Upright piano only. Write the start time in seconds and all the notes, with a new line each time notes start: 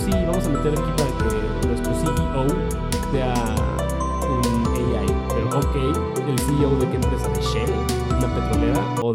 0.12 E5
0.33 D5
0.76 C5
0.98 B4
1.20 A4
1.63 G4
1.85 E4
2.06 B4
2.49 A4
2.92 B4
3.14 G4
3.57 C5
3.79 D5
4.22 C5
4.43 B4
4.65 A4
5.08 G4
5.30 C5
5.51 B4
5.95 A4
6.16 G4
6.38 B4
6.59 A4
6.81 G4
7.02 B4
7.24 A4
7.67 G4
7.89 F#4
8.10 E4
8.53 D4
8.75 B4
8.97 B4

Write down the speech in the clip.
sí, vamos a meter aquí para que nuestro CEO sea un AI. Pero ok, el CEO de qué empresa? ¿De Shell? ¿Una petrolera? ¿O